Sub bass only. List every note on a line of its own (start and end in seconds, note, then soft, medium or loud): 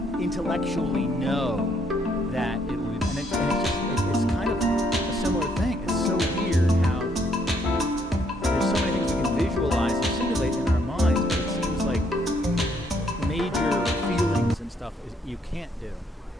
3.01 3.12 G1 medium
3.33 3.44 G1 medium
3.97 4.36 G2 medium
4.46 4.55 F1 medium
4.61 4.71 G1 loud
5.25 5.35 F1 loud
5.57 5.67 F1 loud
5.89 5.99 F1 medium
6.52 6.91 F2 medium
7.16 7.27 F1 medium
7.65 7.74 C2 loud
8.12 8.22 C2 loud
8.44 8.54 C2 medium
9.08 9.46 G1 medium
9.56 9.66 A#1 medium
9.71 9.82 C2 loud
10.36 10.46 A#1 medium
10.67 10.78 D2 loud
10.99 11.09 D2 medium
11.63 12.01 D1 medium
12.44 12.81 A1 loud
12.90 13.11 A1 medium
13.23 13.33 G1 loud
13.54 13.65 G1 medium
14.18 14.54 G2 medium